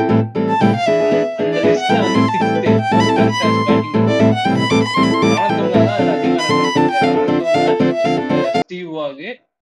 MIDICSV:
0, 0, Header, 1, 3, 480
1, 0, Start_track
1, 0, Key_signature, 0, "minor"
1, 0, Tempo, 256520
1, 1604, Time_signature, 4, 2, 24, 8
1, 16130, End_track
2, 0, Start_track
2, 0, Title_t, "Violin"
2, 0, Program_c, 0, 40
2, 907, Note_on_c, 0, 81, 85
2, 1137, Note_on_c, 0, 79, 84
2, 1165, Note_off_c, 0, 81, 0
2, 1395, Note_off_c, 0, 79, 0
2, 1408, Note_on_c, 0, 77, 114
2, 1614, Note_on_c, 0, 76, 95
2, 1642, Note_off_c, 0, 77, 0
2, 2568, Note_off_c, 0, 76, 0
2, 2856, Note_on_c, 0, 74, 79
2, 3050, Note_on_c, 0, 76, 82
2, 3078, Note_off_c, 0, 74, 0
2, 3311, Note_off_c, 0, 76, 0
2, 3339, Note_on_c, 0, 78, 113
2, 3544, Note_on_c, 0, 79, 94
2, 3572, Note_off_c, 0, 78, 0
2, 3788, Note_off_c, 0, 79, 0
2, 3800, Note_on_c, 0, 83, 89
2, 4007, Note_on_c, 0, 84, 90
2, 4035, Note_off_c, 0, 83, 0
2, 4270, Note_on_c, 0, 81, 94
2, 4298, Note_off_c, 0, 84, 0
2, 4517, Note_on_c, 0, 79, 83
2, 4545, Note_off_c, 0, 81, 0
2, 4772, Note_on_c, 0, 71, 69
2, 4800, Note_off_c, 0, 79, 0
2, 4969, Note_on_c, 0, 76, 80
2, 4997, Note_off_c, 0, 71, 0
2, 5231, Note_off_c, 0, 76, 0
2, 5244, Note_on_c, 0, 79, 97
2, 5458, Note_on_c, 0, 81, 97
2, 5486, Note_off_c, 0, 79, 0
2, 5615, Note_on_c, 0, 83, 102
2, 5644, Note_off_c, 0, 81, 0
2, 5781, Note_on_c, 0, 81, 78
2, 5809, Note_off_c, 0, 83, 0
2, 5914, Note_on_c, 0, 79, 81
2, 5942, Note_off_c, 0, 81, 0
2, 6164, Note_off_c, 0, 79, 0
2, 6176, Note_on_c, 0, 83, 106
2, 6403, Note_on_c, 0, 84, 91
2, 6431, Note_off_c, 0, 83, 0
2, 7255, Note_off_c, 0, 84, 0
2, 7628, Note_on_c, 0, 74, 91
2, 7855, Note_on_c, 0, 76, 81
2, 7883, Note_off_c, 0, 74, 0
2, 8095, Note_off_c, 0, 76, 0
2, 8106, Note_on_c, 0, 78, 104
2, 8316, Note_on_c, 0, 79, 88
2, 8344, Note_off_c, 0, 78, 0
2, 8554, Note_off_c, 0, 79, 0
2, 8565, Note_on_c, 0, 83, 93
2, 8789, Note_on_c, 0, 86, 95
2, 8817, Note_off_c, 0, 83, 0
2, 9025, Note_off_c, 0, 86, 0
2, 9036, Note_on_c, 0, 83, 106
2, 9244, Note_on_c, 0, 84, 102
2, 9272, Note_off_c, 0, 83, 0
2, 9416, Note_on_c, 0, 83, 94
2, 9444, Note_off_c, 0, 84, 0
2, 9609, Note_on_c, 0, 84, 85
2, 9637, Note_off_c, 0, 83, 0
2, 9768, Note_on_c, 0, 86, 99
2, 9796, Note_off_c, 0, 84, 0
2, 10052, Note_on_c, 0, 81, 100
2, 10080, Note_off_c, 0, 86, 0
2, 10276, Note_on_c, 0, 79, 85
2, 10304, Note_off_c, 0, 81, 0
2, 10509, Note_off_c, 0, 79, 0
2, 10520, Note_on_c, 0, 71, 67
2, 10744, Note_on_c, 0, 76, 80
2, 10772, Note_off_c, 0, 71, 0
2, 11001, Note_on_c, 0, 77, 84
2, 11029, Note_off_c, 0, 76, 0
2, 11690, Note_off_c, 0, 77, 0
2, 11958, Note_on_c, 0, 83, 100
2, 12168, Note_on_c, 0, 84, 94
2, 12196, Note_off_c, 0, 83, 0
2, 12425, Note_on_c, 0, 83, 93
2, 12453, Note_off_c, 0, 84, 0
2, 12661, Note_on_c, 0, 81, 86
2, 12689, Note_off_c, 0, 83, 0
2, 12917, Note_off_c, 0, 81, 0
2, 12929, Note_on_c, 0, 79, 106
2, 13162, Note_on_c, 0, 77, 90
2, 13190, Note_off_c, 0, 79, 0
2, 13390, Note_off_c, 0, 77, 0
2, 13401, Note_on_c, 0, 69, 54
2, 13605, Note_on_c, 0, 72, 78
2, 13634, Note_off_c, 0, 69, 0
2, 13869, Note_off_c, 0, 72, 0
2, 13893, Note_on_c, 0, 76, 111
2, 14109, Note_on_c, 0, 77, 104
2, 14137, Note_off_c, 0, 76, 0
2, 14363, Note_on_c, 0, 69, 82
2, 14391, Note_off_c, 0, 77, 0
2, 14587, Note_on_c, 0, 72, 85
2, 14615, Note_off_c, 0, 69, 0
2, 14823, Note_off_c, 0, 72, 0
2, 14834, Note_on_c, 0, 76, 99
2, 15064, Note_on_c, 0, 77, 102
2, 15092, Note_off_c, 0, 76, 0
2, 15318, Note_off_c, 0, 77, 0
2, 15334, Note_on_c, 0, 69, 58
2, 15541, Note_on_c, 0, 72, 94
2, 15569, Note_off_c, 0, 69, 0
2, 15800, Note_on_c, 0, 76, 95
2, 15828, Note_off_c, 0, 72, 0
2, 15972, Note_off_c, 0, 76, 0
2, 15984, Note_on_c, 0, 77, 88
2, 16130, Note_off_c, 0, 77, 0
2, 16130, End_track
3, 0, Start_track
3, 0, Title_t, "Steel-string acoustic guitar"
3, 0, Program_c, 1, 25
3, 163, Note_on_c, 1, 52, 91
3, 165, Note_on_c, 1, 45, 94
3, 172, Note_on_c, 1, 55, 88
3, 172, Note_on_c, 1, 60, 95
3, 179, Note_on_c, 1, 64, 94
3, 182, Note_on_c, 1, 69, 89
3, 350, Note_off_c, 1, 52, 0
3, 351, Note_off_c, 1, 45, 0
3, 354, Note_off_c, 1, 55, 0
3, 354, Note_off_c, 1, 60, 0
3, 358, Note_off_c, 1, 64, 0
3, 359, Note_off_c, 1, 69, 0
3, 648, Note_on_c, 1, 45, 58
3, 650, Note_on_c, 1, 52, 63
3, 658, Note_on_c, 1, 55, 63
3, 664, Note_on_c, 1, 60, 63
3, 667, Note_on_c, 1, 64, 59
3, 668, Note_on_c, 1, 69, 75
3, 981, Note_off_c, 1, 45, 0
3, 982, Note_off_c, 1, 52, 0
3, 986, Note_off_c, 1, 55, 0
3, 989, Note_off_c, 1, 60, 0
3, 990, Note_off_c, 1, 64, 0
3, 991, Note_off_c, 1, 69, 0
3, 1131, Note_on_c, 1, 45, 84
3, 1142, Note_on_c, 1, 55, 98
3, 1143, Note_on_c, 1, 52, 85
3, 1155, Note_on_c, 1, 60, 89
3, 1155, Note_on_c, 1, 64, 88
3, 1160, Note_on_c, 1, 69, 88
3, 1313, Note_off_c, 1, 45, 0
3, 1319, Note_off_c, 1, 52, 0
3, 1319, Note_off_c, 1, 55, 0
3, 1325, Note_off_c, 1, 60, 0
3, 1326, Note_off_c, 1, 64, 0
3, 1328, Note_off_c, 1, 69, 0
3, 1633, Note_on_c, 1, 52, 76
3, 1634, Note_on_c, 1, 59, 82
3, 1637, Note_on_c, 1, 62, 92
3, 1643, Note_on_c, 1, 68, 79
3, 1855, Note_off_c, 1, 68, 0
3, 1872, Note_off_c, 1, 52, 0
3, 1873, Note_off_c, 1, 59, 0
3, 1874, Note_off_c, 1, 62, 0
3, 1877, Note_on_c, 1, 68, 56
3, 1907, Note_on_c, 1, 62, 49
3, 1913, Note_on_c, 1, 59, 49
3, 2063, Note_off_c, 1, 59, 0
3, 2069, Note_off_c, 1, 62, 0
3, 2074, Note_off_c, 1, 68, 0
3, 2081, Note_on_c, 1, 52, 87
3, 2086, Note_on_c, 1, 59, 93
3, 2091, Note_on_c, 1, 62, 93
3, 2096, Note_on_c, 1, 68, 92
3, 2268, Note_off_c, 1, 52, 0
3, 2270, Note_off_c, 1, 59, 0
3, 2273, Note_off_c, 1, 62, 0
3, 2276, Note_off_c, 1, 68, 0
3, 2595, Note_on_c, 1, 52, 58
3, 2603, Note_on_c, 1, 59, 55
3, 2604, Note_on_c, 1, 62, 75
3, 2616, Note_on_c, 1, 68, 63
3, 2913, Note_off_c, 1, 52, 0
3, 2918, Note_off_c, 1, 59, 0
3, 2918, Note_off_c, 1, 62, 0
3, 2924, Note_off_c, 1, 68, 0
3, 3053, Note_on_c, 1, 52, 86
3, 3061, Note_on_c, 1, 59, 92
3, 3072, Note_on_c, 1, 68, 94
3, 3073, Note_on_c, 1, 62, 90
3, 3234, Note_off_c, 1, 52, 0
3, 3238, Note_off_c, 1, 59, 0
3, 3243, Note_off_c, 1, 68, 0
3, 3244, Note_off_c, 1, 62, 0
3, 3527, Note_on_c, 1, 45, 72
3, 3537, Note_on_c, 1, 55, 75
3, 3539, Note_on_c, 1, 52, 70
3, 3540, Note_on_c, 1, 60, 72
3, 3546, Note_on_c, 1, 64, 85
3, 3550, Note_on_c, 1, 69, 79
3, 3779, Note_off_c, 1, 45, 0
3, 3780, Note_off_c, 1, 69, 0
3, 3784, Note_off_c, 1, 55, 0
3, 3785, Note_off_c, 1, 52, 0
3, 3785, Note_off_c, 1, 60, 0
3, 3788, Note_off_c, 1, 64, 0
3, 3802, Note_on_c, 1, 69, 56
3, 3813, Note_on_c, 1, 64, 50
3, 3828, Note_on_c, 1, 60, 51
3, 3839, Note_on_c, 1, 55, 41
3, 3993, Note_off_c, 1, 55, 0
3, 4001, Note_off_c, 1, 69, 0
3, 4003, Note_off_c, 1, 60, 0
3, 4006, Note_off_c, 1, 64, 0
3, 4009, Note_on_c, 1, 45, 79
3, 4016, Note_on_c, 1, 55, 82
3, 4019, Note_on_c, 1, 52, 76
3, 4025, Note_on_c, 1, 60, 90
3, 4031, Note_on_c, 1, 64, 96
3, 4034, Note_on_c, 1, 69, 83
3, 4191, Note_off_c, 1, 45, 0
3, 4195, Note_off_c, 1, 55, 0
3, 4197, Note_off_c, 1, 52, 0
3, 4200, Note_off_c, 1, 60, 0
3, 4203, Note_off_c, 1, 64, 0
3, 4204, Note_off_c, 1, 69, 0
3, 4485, Note_on_c, 1, 52, 57
3, 4486, Note_on_c, 1, 45, 52
3, 4491, Note_on_c, 1, 55, 60
3, 4497, Note_on_c, 1, 60, 67
3, 4507, Note_on_c, 1, 64, 71
3, 4514, Note_on_c, 1, 69, 62
3, 4819, Note_off_c, 1, 45, 0
3, 4819, Note_off_c, 1, 52, 0
3, 4822, Note_off_c, 1, 55, 0
3, 4825, Note_off_c, 1, 60, 0
3, 4830, Note_off_c, 1, 64, 0
3, 4833, Note_off_c, 1, 69, 0
3, 4975, Note_on_c, 1, 45, 95
3, 4976, Note_on_c, 1, 52, 76
3, 4977, Note_on_c, 1, 60, 85
3, 4978, Note_on_c, 1, 55, 85
3, 4986, Note_on_c, 1, 64, 85
3, 4990, Note_on_c, 1, 69, 89
3, 5155, Note_off_c, 1, 45, 0
3, 5155, Note_off_c, 1, 52, 0
3, 5156, Note_off_c, 1, 55, 0
3, 5156, Note_off_c, 1, 60, 0
3, 5160, Note_off_c, 1, 64, 0
3, 5162, Note_off_c, 1, 69, 0
3, 5450, Note_on_c, 1, 45, 70
3, 5451, Note_on_c, 1, 52, 75
3, 5459, Note_on_c, 1, 55, 76
3, 5459, Note_on_c, 1, 60, 72
3, 5461, Note_on_c, 1, 64, 80
3, 5470, Note_on_c, 1, 69, 72
3, 5692, Note_off_c, 1, 69, 0
3, 5698, Note_off_c, 1, 64, 0
3, 5701, Note_off_c, 1, 45, 0
3, 5701, Note_off_c, 1, 52, 0
3, 5705, Note_off_c, 1, 55, 0
3, 5705, Note_off_c, 1, 60, 0
3, 5714, Note_on_c, 1, 69, 57
3, 5720, Note_on_c, 1, 64, 49
3, 5735, Note_on_c, 1, 60, 47
3, 5743, Note_on_c, 1, 55, 44
3, 5917, Note_off_c, 1, 69, 0
3, 5920, Note_off_c, 1, 64, 0
3, 5925, Note_off_c, 1, 55, 0
3, 5928, Note_off_c, 1, 60, 0
3, 5937, Note_on_c, 1, 45, 83
3, 5942, Note_on_c, 1, 52, 83
3, 5948, Note_on_c, 1, 55, 83
3, 5949, Note_on_c, 1, 60, 88
3, 5952, Note_on_c, 1, 64, 92
3, 5952, Note_on_c, 1, 69, 89
3, 6116, Note_off_c, 1, 45, 0
3, 6118, Note_off_c, 1, 52, 0
3, 6121, Note_off_c, 1, 55, 0
3, 6122, Note_off_c, 1, 60, 0
3, 6123, Note_off_c, 1, 64, 0
3, 6123, Note_off_c, 1, 69, 0
3, 6415, Note_on_c, 1, 45, 58
3, 6417, Note_on_c, 1, 52, 70
3, 6424, Note_on_c, 1, 55, 67
3, 6424, Note_on_c, 1, 60, 66
3, 6431, Note_on_c, 1, 69, 67
3, 6434, Note_on_c, 1, 64, 63
3, 6744, Note_off_c, 1, 45, 0
3, 6745, Note_off_c, 1, 52, 0
3, 6749, Note_off_c, 1, 55, 0
3, 6749, Note_off_c, 1, 60, 0
3, 6752, Note_off_c, 1, 69, 0
3, 6754, Note_off_c, 1, 64, 0
3, 6880, Note_on_c, 1, 45, 74
3, 6888, Note_on_c, 1, 52, 89
3, 6890, Note_on_c, 1, 60, 96
3, 6894, Note_on_c, 1, 55, 84
3, 6897, Note_on_c, 1, 64, 97
3, 6910, Note_on_c, 1, 69, 89
3, 7068, Note_off_c, 1, 45, 0
3, 7072, Note_off_c, 1, 52, 0
3, 7073, Note_off_c, 1, 60, 0
3, 7075, Note_off_c, 1, 55, 0
3, 7076, Note_off_c, 1, 64, 0
3, 7083, Note_off_c, 1, 69, 0
3, 7365, Note_on_c, 1, 45, 79
3, 7365, Note_on_c, 1, 52, 84
3, 7372, Note_on_c, 1, 55, 82
3, 7374, Note_on_c, 1, 60, 77
3, 7377, Note_on_c, 1, 64, 77
3, 7382, Note_on_c, 1, 69, 86
3, 7617, Note_off_c, 1, 69, 0
3, 7618, Note_off_c, 1, 45, 0
3, 7618, Note_off_c, 1, 52, 0
3, 7622, Note_off_c, 1, 55, 0
3, 7623, Note_off_c, 1, 60, 0
3, 7625, Note_off_c, 1, 64, 0
3, 7639, Note_on_c, 1, 69, 52
3, 7651, Note_on_c, 1, 60, 45
3, 7651, Note_on_c, 1, 64, 46
3, 7661, Note_on_c, 1, 55, 38
3, 7830, Note_off_c, 1, 55, 0
3, 7832, Note_off_c, 1, 60, 0
3, 7839, Note_off_c, 1, 64, 0
3, 7840, Note_off_c, 1, 69, 0
3, 7840, Note_on_c, 1, 45, 88
3, 7842, Note_on_c, 1, 52, 78
3, 7853, Note_on_c, 1, 55, 95
3, 7854, Note_on_c, 1, 60, 88
3, 7862, Note_on_c, 1, 64, 89
3, 7863, Note_on_c, 1, 69, 95
3, 8028, Note_off_c, 1, 45, 0
3, 8029, Note_off_c, 1, 52, 0
3, 8034, Note_off_c, 1, 55, 0
3, 8035, Note_off_c, 1, 60, 0
3, 8038, Note_off_c, 1, 64, 0
3, 8039, Note_off_c, 1, 69, 0
3, 8329, Note_on_c, 1, 52, 65
3, 8332, Note_on_c, 1, 45, 59
3, 8333, Note_on_c, 1, 55, 70
3, 8333, Note_on_c, 1, 64, 64
3, 8344, Note_on_c, 1, 60, 69
3, 8346, Note_on_c, 1, 69, 64
3, 8661, Note_off_c, 1, 52, 0
3, 8663, Note_off_c, 1, 45, 0
3, 8663, Note_off_c, 1, 55, 0
3, 8663, Note_off_c, 1, 64, 0
3, 8669, Note_off_c, 1, 60, 0
3, 8670, Note_off_c, 1, 69, 0
3, 8806, Note_on_c, 1, 55, 91
3, 8807, Note_on_c, 1, 45, 74
3, 8808, Note_on_c, 1, 52, 89
3, 8811, Note_on_c, 1, 60, 94
3, 8822, Note_on_c, 1, 64, 99
3, 8823, Note_on_c, 1, 69, 106
3, 8991, Note_off_c, 1, 45, 0
3, 8991, Note_off_c, 1, 52, 0
3, 8991, Note_off_c, 1, 55, 0
3, 8993, Note_off_c, 1, 60, 0
3, 8999, Note_off_c, 1, 64, 0
3, 8999, Note_off_c, 1, 69, 0
3, 9285, Note_on_c, 1, 45, 71
3, 9289, Note_on_c, 1, 52, 82
3, 9293, Note_on_c, 1, 55, 80
3, 9296, Note_on_c, 1, 64, 84
3, 9300, Note_on_c, 1, 60, 89
3, 9301, Note_on_c, 1, 69, 78
3, 9535, Note_off_c, 1, 69, 0
3, 9538, Note_off_c, 1, 45, 0
3, 9540, Note_off_c, 1, 52, 0
3, 9542, Note_off_c, 1, 55, 0
3, 9544, Note_off_c, 1, 64, 0
3, 9546, Note_off_c, 1, 60, 0
3, 9558, Note_on_c, 1, 69, 50
3, 9572, Note_on_c, 1, 64, 53
3, 9584, Note_on_c, 1, 60, 50
3, 9599, Note_on_c, 1, 55, 48
3, 9746, Note_off_c, 1, 60, 0
3, 9748, Note_off_c, 1, 55, 0
3, 9755, Note_off_c, 1, 64, 0
3, 9759, Note_off_c, 1, 69, 0
3, 9764, Note_on_c, 1, 45, 72
3, 9766, Note_on_c, 1, 52, 89
3, 9769, Note_on_c, 1, 60, 90
3, 9770, Note_on_c, 1, 55, 90
3, 9777, Note_on_c, 1, 64, 86
3, 9780, Note_on_c, 1, 69, 90
3, 9950, Note_off_c, 1, 45, 0
3, 9951, Note_off_c, 1, 52, 0
3, 9952, Note_off_c, 1, 60, 0
3, 9953, Note_off_c, 1, 55, 0
3, 9956, Note_off_c, 1, 64, 0
3, 9958, Note_off_c, 1, 69, 0
3, 10264, Note_on_c, 1, 45, 50
3, 10273, Note_on_c, 1, 52, 70
3, 10276, Note_on_c, 1, 55, 60
3, 10276, Note_on_c, 1, 64, 62
3, 10279, Note_on_c, 1, 60, 62
3, 10287, Note_on_c, 1, 69, 71
3, 10589, Note_off_c, 1, 45, 0
3, 10594, Note_off_c, 1, 52, 0
3, 10595, Note_off_c, 1, 55, 0
3, 10595, Note_off_c, 1, 64, 0
3, 10596, Note_off_c, 1, 60, 0
3, 10601, Note_off_c, 1, 69, 0
3, 10736, Note_on_c, 1, 45, 90
3, 10737, Note_on_c, 1, 52, 92
3, 10743, Note_on_c, 1, 55, 85
3, 10744, Note_on_c, 1, 60, 76
3, 10746, Note_on_c, 1, 69, 90
3, 10748, Note_on_c, 1, 64, 90
3, 10916, Note_off_c, 1, 45, 0
3, 10916, Note_off_c, 1, 52, 0
3, 10919, Note_off_c, 1, 55, 0
3, 10920, Note_off_c, 1, 60, 0
3, 10921, Note_off_c, 1, 69, 0
3, 10922, Note_off_c, 1, 64, 0
3, 11192, Note_on_c, 1, 53, 71
3, 11194, Note_on_c, 1, 50, 75
3, 11198, Note_on_c, 1, 60, 85
3, 11207, Note_on_c, 1, 62, 76
3, 11211, Note_on_c, 1, 69, 83
3, 11424, Note_off_c, 1, 69, 0
3, 11437, Note_off_c, 1, 62, 0
3, 11447, Note_on_c, 1, 69, 57
3, 11448, Note_off_c, 1, 60, 0
3, 11452, Note_off_c, 1, 53, 0
3, 11453, Note_off_c, 1, 50, 0
3, 11459, Note_on_c, 1, 62, 51
3, 11471, Note_on_c, 1, 60, 44
3, 11649, Note_off_c, 1, 60, 0
3, 11656, Note_off_c, 1, 62, 0
3, 11660, Note_on_c, 1, 50, 84
3, 11664, Note_off_c, 1, 69, 0
3, 11670, Note_on_c, 1, 53, 82
3, 11671, Note_on_c, 1, 60, 95
3, 11679, Note_on_c, 1, 62, 82
3, 11683, Note_on_c, 1, 69, 90
3, 11858, Note_off_c, 1, 50, 0
3, 11863, Note_off_c, 1, 53, 0
3, 11863, Note_off_c, 1, 60, 0
3, 11867, Note_off_c, 1, 62, 0
3, 11869, Note_off_c, 1, 69, 0
3, 12132, Note_on_c, 1, 50, 60
3, 12134, Note_on_c, 1, 53, 61
3, 12146, Note_on_c, 1, 69, 69
3, 12148, Note_on_c, 1, 60, 67
3, 12150, Note_on_c, 1, 62, 61
3, 12483, Note_off_c, 1, 50, 0
3, 12484, Note_off_c, 1, 53, 0
3, 12490, Note_off_c, 1, 69, 0
3, 12491, Note_off_c, 1, 60, 0
3, 12492, Note_off_c, 1, 62, 0
3, 12633, Note_on_c, 1, 50, 84
3, 12635, Note_on_c, 1, 53, 91
3, 12639, Note_on_c, 1, 62, 89
3, 12645, Note_on_c, 1, 60, 84
3, 12649, Note_on_c, 1, 69, 95
3, 12824, Note_off_c, 1, 50, 0
3, 12825, Note_off_c, 1, 53, 0
3, 12827, Note_off_c, 1, 62, 0
3, 12830, Note_off_c, 1, 60, 0
3, 12832, Note_off_c, 1, 69, 0
3, 13116, Note_on_c, 1, 50, 73
3, 13122, Note_on_c, 1, 53, 69
3, 13122, Note_on_c, 1, 60, 87
3, 13132, Note_on_c, 1, 69, 85
3, 13134, Note_on_c, 1, 62, 80
3, 13367, Note_off_c, 1, 69, 0
3, 13374, Note_off_c, 1, 50, 0
3, 13377, Note_off_c, 1, 53, 0
3, 13377, Note_off_c, 1, 60, 0
3, 13383, Note_off_c, 1, 62, 0
3, 13390, Note_on_c, 1, 69, 53
3, 13407, Note_on_c, 1, 62, 51
3, 13424, Note_on_c, 1, 60, 42
3, 13595, Note_off_c, 1, 69, 0
3, 13598, Note_off_c, 1, 60, 0
3, 13604, Note_off_c, 1, 62, 0
3, 13616, Note_on_c, 1, 50, 93
3, 13621, Note_on_c, 1, 60, 104
3, 13627, Note_on_c, 1, 53, 83
3, 13628, Note_on_c, 1, 62, 88
3, 13634, Note_on_c, 1, 69, 90
3, 13795, Note_off_c, 1, 50, 0
3, 13798, Note_off_c, 1, 60, 0
3, 13801, Note_off_c, 1, 53, 0
3, 13801, Note_off_c, 1, 62, 0
3, 13804, Note_off_c, 1, 69, 0
3, 14103, Note_on_c, 1, 50, 64
3, 14121, Note_on_c, 1, 53, 70
3, 14124, Note_on_c, 1, 62, 74
3, 14127, Note_on_c, 1, 60, 63
3, 14134, Note_on_c, 1, 69, 61
3, 14428, Note_off_c, 1, 50, 0
3, 14437, Note_off_c, 1, 53, 0
3, 14438, Note_off_c, 1, 62, 0
3, 14440, Note_off_c, 1, 60, 0
3, 14443, Note_off_c, 1, 69, 0
3, 14585, Note_on_c, 1, 50, 87
3, 14591, Note_on_c, 1, 60, 96
3, 14592, Note_on_c, 1, 53, 92
3, 14599, Note_on_c, 1, 69, 109
3, 14600, Note_on_c, 1, 62, 89
3, 14760, Note_off_c, 1, 50, 0
3, 14763, Note_off_c, 1, 53, 0
3, 14763, Note_off_c, 1, 60, 0
3, 14767, Note_off_c, 1, 62, 0
3, 14767, Note_off_c, 1, 69, 0
3, 15044, Note_on_c, 1, 50, 76
3, 15053, Note_on_c, 1, 53, 69
3, 15067, Note_on_c, 1, 60, 83
3, 15069, Note_on_c, 1, 62, 85
3, 15075, Note_on_c, 1, 69, 74
3, 15275, Note_off_c, 1, 69, 0
3, 15296, Note_off_c, 1, 62, 0
3, 15297, Note_on_c, 1, 69, 46
3, 15298, Note_off_c, 1, 50, 0
3, 15302, Note_off_c, 1, 53, 0
3, 15309, Note_off_c, 1, 60, 0
3, 15319, Note_on_c, 1, 62, 48
3, 15335, Note_on_c, 1, 60, 39
3, 15505, Note_off_c, 1, 60, 0
3, 15506, Note_off_c, 1, 62, 0
3, 15508, Note_off_c, 1, 69, 0
3, 15517, Note_on_c, 1, 50, 84
3, 15523, Note_on_c, 1, 53, 85
3, 15528, Note_on_c, 1, 60, 85
3, 15528, Note_on_c, 1, 62, 94
3, 15536, Note_on_c, 1, 69, 103
3, 15706, Note_off_c, 1, 50, 0
3, 15709, Note_off_c, 1, 53, 0
3, 15711, Note_off_c, 1, 60, 0
3, 15711, Note_off_c, 1, 62, 0
3, 15715, Note_off_c, 1, 69, 0
3, 15981, Note_on_c, 1, 50, 59
3, 15989, Note_on_c, 1, 60, 59
3, 15990, Note_on_c, 1, 53, 61
3, 15999, Note_on_c, 1, 69, 69
3, 16004, Note_on_c, 1, 62, 70
3, 16130, Note_off_c, 1, 50, 0
3, 16130, Note_off_c, 1, 53, 0
3, 16130, Note_off_c, 1, 60, 0
3, 16130, Note_off_c, 1, 62, 0
3, 16130, Note_off_c, 1, 69, 0
3, 16130, End_track
0, 0, End_of_file